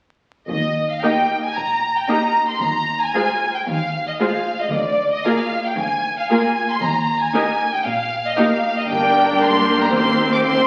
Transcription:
0.48 0.91 D#2 medium
0.48 0.92 D#2 medium
0.48 0.86 D#5 medium
0.91 1.03 F5 medium
1.03 1.11 A#3 soft
1.03 1.11 D#4 soft
1.03 1.11 G4 soft
1.03 1.11 D#5 soft
1.03 1.43 G5 medium
1.44 1.57 G#5 medium
1.56 1.98 A#2 medium
1.56 1.96 A#5 medium
1.97 2.10 G5 medium
2.08 2.17 A#3 soft
2.08 2.17 D#4 soft
2.08 2.17 G4 soft
2.08 2.17 D#5 soft
2.08 2.49 A#5 medium
2.49 2.62 C6 medium
2.61 3.04 D#2 medium
2.61 3.04 D#2 soft
2.61 3.02 A#5 medium
3.01 3.54 G#5 medium
3.15 3.23 G#3 soft
3.15 3.23 F4 soft
3.15 3.23 G#4 soft
3.15 3.23 C5 soft
3.55 3.60 G5 soft
3.68 4.09 D#2 medium
3.68 4.06 F5 medium
4.07 4.13 D#5 medium
4.20 4.28 G#3 soft
4.20 4.28 F4 soft
4.20 4.28 G#4 soft
4.20 4.29 C5 soft
4.20 4.58 F5 medium
4.61 4.73 D#5 medium
4.72 5.14 D2 medium
4.72 5.12 D5 medium
5.13 5.25 D#5 medium
5.25 5.34 A#3 soft
5.25 5.34 F4 soft
5.25 5.33 G#4 soft
5.25 5.33 A#4 soft
5.25 5.65 F5 medium
5.66 5.79 G5 medium
5.78 6.20 D2 medium
5.78 6.17 G#5 medium
6.19 6.31 F5 medium
6.30 6.39 A#3 soft
6.30 6.39 F4 soft
6.30 6.38 G#4 soft
6.30 6.38 A#4 soft
6.30 6.69 G#5 medium
6.71 6.83 C6 medium
6.82 7.23 D#2 medium
6.82 7.21 A#5 medium
7.21 7.72 G#5 medium
7.34 7.43 A#3 soft
7.34 7.43 D#4 soft
7.34 7.42 G4 soft
7.34 7.42 A#4 soft
7.73 7.86 G5 medium
7.85 8.27 A#2 medium
7.85 8.24 F5 medium
8.26 8.38 D#5 medium
8.38 8.46 A#3 soft
8.38 8.46 D#4 soft
8.38 8.46 G4 soft
8.38 8.46 A#4 soft
8.38 8.76 F5 medium
8.78 8.90 D#5 medium
8.89 9.37 G1 medium
8.89 9.89 G2 medium
8.89 10.66 A#3 medium
8.89 9.90 D4 soft
8.89 10.66 G4 medium
8.89 9.89 A#4 soft
8.89 9.40 G5 medium
9.42 9.81 C6 medium
9.83 9.94 A#5 medium
9.93 10.42 D#2 medium
9.93 10.66 D#2 medium
9.93 10.66 C4 soft
9.93 10.66 C5 medium
9.93 10.32 C6 medium
10.33 10.38 D6 medium
10.45 10.66 C6 medium

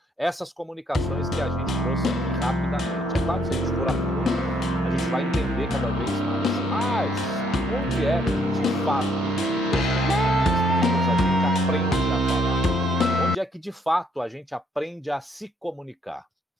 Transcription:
0.95 1.24 F1 medium
0.95 3.45 G2 medium
0.95 1.67 F3 medium
0.95 5.31 A4 medium
0.95 9.70 E5 medium
0.95 kick medium
0.95 closed hi-hat medium
1.31 1.60 F1 medium
1.31 2.06 C4 medium
1.31 closed hi-hat medium
1.58 2.22 C3 medium
1.67 2.82 C2 medium
1.67 2.41 F3 medium
1.67 closed hi-hat soft
2.04 3.52 C4 medium
2.04 snare medium
2.04 closed hi-hat medium
2.22 4.08 C3 soft
2.41 3.13 F3 medium
2.41 closed hi-hat medium
2.77 4.65 E4 medium
2.77 closed hi-hat medium
2.85 5.32 C2 medium
3.15 3.44 F1 medium
3.15 3.88 F3 medium
3.15 kick medium
3.15 closed hi-hat medium
3.45 5.93 G2 medium
3.51 3.80 F1 medium
3.51 4.24 C4 medium
3.51 closed hi-hat medium
3.88 5.03 C2 medium
3.88 4.60 F3 medium
3.88 kick medium
3.88 closed hi-hat soft
4.08 4.71 C3 medium
4.25 5.69 C4 medium
4.25 snare loud
4.25 closed hi-hat medium
4.62 5.35 F3 medium
4.62 closed hi-hat medium
4.71 6.56 C3 medium
4.98 5.72 E4 medium
4.98 closed hi-hat medium
5.33 7.80 C2 soft
5.33 5.63 C2 medium
5.33 7.52 C3 medium
5.33 9.69 A#4 medium
5.33 9.69 C5 medium
5.33 kick medium
5.33 closed hi-hat medium
5.69 5.99 C2 medium
5.69 6.42 A#3 medium
5.69 closed hi-hat soft
5.94 8.44 G2 medium
6.05 7.22 G2 medium
6.05 6.77 G3 medium
6.05 closed hi-hat soft
6.43 7.88 A#3 medium
6.43 snare loud
6.43 closed hi-hat medium
6.56 7.20 C3 medium
6.78 8.24 G3 medium
6.78 closed hi-hat soft
7.16 9.00 E4 medium
7.16 closed hi-hat medium
7.20 9.07 C3 medium
7.52 7.83 C2 medium
7.52 9.36 C3 medium
7.52 kick loud
7.52 closed hi-hat medium
7.81 11.60 C2 medium
7.88 8.18 C2 medium
7.88 8.62 A#3 medium
7.88 closed hi-hat medium
8.26 9.40 G2 medium
8.26 8.99 G3 medium
8.26 kick medium
8.26 closed hi-hat medium
8.45 13.35 G2 medium
8.63 9.73 A#3 medium
8.63 snare medium
8.63 closed hi-hat medium
9.00 9.73 G3 medium
9.00 closed hi-hat medium
9.07 10.36 C3 medium
9.38 9.74 E4 medium
9.38 closed hi-hat medium
9.73 10.43 C2 medium
9.73 10.46 C3 loud
9.73 13.35 C5 medium
9.73 13.35 E5 medium
9.73 13.35 G5 medium
9.73 kick loud
9.73 crash loud
10.10 10.83 A4 medium
10.10 closed hi-hat medium
10.36 10.97 C3 medium
10.46 11.15 F2 medium
10.46 11.18 F3 medium
10.46 kick medium
10.46 closed hi-hat medium
10.83 11.52 A#4 loud
10.83 snare loud
10.83 closed hi-hat medium
10.97 12.85 C3 medium
11.18 11.88 F#2 medium
11.18 11.91 F#3 loud
11.18 kick loud
11.18 closed hi-hat medium
11.55 closed hi-hat medium
11.60 13.35 C2 medium
11.92 12.61 C2 medium
11.92 12.64 C3 loud
11.92 13.05 C5 medium
11.92 kick loud
11.92 closed hi-hat medium
12.28 closed hi-hat medium
12.64 13.34 F2 medium
12.64 13.35 F3 medium
12.64 kick medium
12.64 closed hi-hat medium
12.85 13.35 C3 medium
13.00 13.35 E5 loud
13.00 snare loud
13.00 closed hi-hat medium

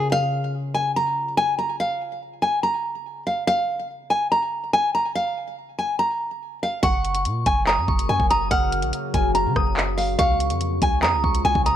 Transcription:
0.00 0.17 C#3 medium
0.00 1.96 C#4 medium
0.00 1.60 F4 medium
0.00 1.37 G#4 medium
0.12 0.51 F5 loud
0.74 0.91 G#5 medium
0.96 1.36 A#5 loud
1.37 1.54 G#5 loud
1.59 1.75 A#5 medium
1.80 2.19 F5 loud
2.42 2.59 G#5 medium
2.63 3.23 A#5 medium
3.27 3.43 F5 medium
3.47 3.87 F5 loud
4.10 4.26 G#5 medium
4.32 4.71 A#5 medium
4.73 4.90 G#5 loud
4.95 5.11 A#5 medium
5.15 5.55 F5 loud
5.79 5.95 G#5 medium
5.99 6.58 A#5 medium
6.63 6.79 F5 medium
6.83 7.27 F#1 loud
6.83 10.16 C#3 medium
6.83 10.16 F#3 medium
6.83 10.16 A#3 medium
6.83 10.16 F#4 medium
6.83 7.22 F#5 loud
6.83 7.63 C#6 loud
6.83 kick loud
6.83 closed hi-hat medium
7.05 closed hi-hat medium
7.15 closed hi-hat medium
7.25 7.45 A#2 loud
7.25 closed hi-hat medium
7.46 7.79 F#1 loud
7.46 7.62 G#5 medium
7.46 kick loud
7.46 closed hi-hat medium
7.67 8.07 A#5 medium
7.67 7.87 D#6 medium
7.67 clap loud
7.78 7.88 F#2 loud
7.88 8.08 F#1 loud
7.88 8.28 C#6 medium
7.88 kick loud
7.99 closed hi-hat medium
8.09 8.19 F#2 loud
8.09 8.25 G#5 loud
8.20 8.50 F#1 loud
8.20 kick loud
8.30 8.47 A#5 medium
8.30 8.50 D#6 medium
8.30 closed hi-hat medium
8.51 8.84 F#1 loud
8.51 8.90 F#5 loud
8.51 9.52 F6 loud
8.51 kick loud
8.51 closed hi-hat medium
8.72 closed hi-hat medium
8.82 8.93 A#1 loud
8.82 closed hi-hat medium
8.93 closed hi-hat medium
9.14 9.47 F#1 loud
9.14 9.30 G#5 medium
9.14 kick loud
9.14 closed hi-hat medium
9.35 9.94 A#5 medium
9.35 closed hi-hat medium
9.45 9.55 C#3 loud
9.56 10.16 F#1 loud
9.56 9.76 D#6 medium
9.56 kick loud
9.56 cross-stick loud
9.77 clap loud
9.98 10.14 F5 medium
9.98 open hi-hat medium
10.19 10.52 C#2 loud
10.19 11.75 C#3 medium
10.19 11.75 F3 medium
10.19 11.75 G#3 medium
10.19 11.75 F4 medium
10.19 10.58 F5 loud
10.19 10.99 C#6 medium
10.19 kick loud
10.19 closed hi-hat medium
10.40 closed hi-hat medium
10.50 10.80 F2 loud
10.50 closed hi-hat medium
10.61 closed hi-hat medium
10.82 11.04 C#2 loud
10.82 10.98 G#5 medium
10.82 kick medium
10.82 closed hi-hat medium
11.03 11.15 F2 loud
11.03 11.42 A#5 loud
11.03 11.23 D#6 medium
11.03 clap loud
11.13 11.23 C#2 loud
11.24 11.44 C#2 loud
11.24 11.63 C#6 medium
11.24 kick loud
11.35 closed hi-hat medium
11.45 11.55 C2 loud
11.45 11.61 G#5 loud
11.55 11.75 C#2 loud
11.55 kick loud
11.66 11.75 A#5 medium
11.66 11.75 D#6 medium
11.66 closed hi-hat medium

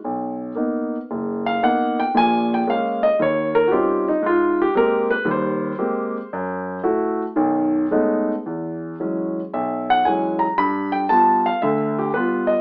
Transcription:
0.04 0.51 B1 medium
0.55 0.94 A#3 soft
0.55 0.95 B3 soft
0.55 0.95 D#4 medium
1.11 1.56 F#1 medium
1.46 1.62 F5 medium
1.63 2.00 A#3 medium
1.63 2.00 B3 soft
1.63 2.01 D#4 medium
1.63 1.98 F#5 medium
2.00 2.15 G5 medium
2.15 2.61 A#1 medium
2.15 2.61 A#2 medium
2.15 2.51 G#5 loud
2.54 2.68 G5 medium
2.67 3.05 G#3 medium
2.67 3.05 A#3 soft
2.67 3.05 C#4 medium
2.67 3.04 F5 medium
3.03 3.19 D#5 medium
3.19 3.65 D#2 medium
3.19 3.56 C#5 medium
3.55 3.71 A#4 medium
3.67 3.72 F#4 medium
3.71 4.09 G3 medium
3.71 4.09 C4 soft
3.71 4.10 C#4 soft
3.71 4.07 D#4 soft
3.71 4.10 F4 medium
3.71 4.06 G4 medium
4.08 4.23 D#4 medium
4.22 4.67 G#2 medium
4.22 4.59 F4 medium
4.62 4.74 G4 medium
4.75 5.12 G#3 medium
4.75 5.12 A#3 medium
4.75 5.12 C4 medium
4.75 5.12 G4 medium
4.75 5.10 A#4 medium
5.10 5.26 B4 medium
5.25 5.71 D#2 medium
5.25 5.71 G3 medium
5.31 6.29 C5 medium
5.78 6.16 G#3 medium
5.78 6.16 A#3 soft
5.78 6.17 C4 medium
5.78 6.16 G4 medium
6.33 6.78 F#2 medium
6.83 7.22 A3 medium
6.83 7.22 E4 medium
6.83 7.22 F#4 medium
7.36 7.85 B1 medium
7.36 7.84 D#3 medium
7.91 8.31 G#3 medium
7.91 8.31 A3 medium
7.91 8.31 B3 medium
7.91 8.31 C#4 soft
7.91 8.32 D#4 medium
8.46 8.93 E2 medium
9.00 9.38 E3 soft
9.00 9.39 F#3 soft
9.00 9.39 G#3 soft
9.00 9.39 C#4 medium
9.53 10.00 B1 medium
9.53 9.89 E5 medium
9.90 10.06 F#5 medium
10.05 10.45 E3 soft
10.05 10.44 F#3 soft
10.05 10.45 G#3 soft
10.05 10.45 C#4 medium
10.05 10.41 G#5 medium
10.39 10.57 A#5 medium
10.58 11.04 G2 medium
10.58 10.93 B5 medium
10.92 11.09 G5 medium
11.09 11.48 G3 soft
11.09 11.48 B3 soft
11.09 11.49 F4 medium
11.09 11.45 A5 medium
11.46 11.62 F5 medium
11.62 12.08 D2 medium
11.62 12.08 D3 medium
11.62 11.97 E5 medium
11.99 12.14 G4 medium
12.14 12.52 G3 soft
12.14 12.53 B3 soft
12.14 12.53 F4 medium
12.14 12.49 B4 medium
12.47 12.60 D#5 medium

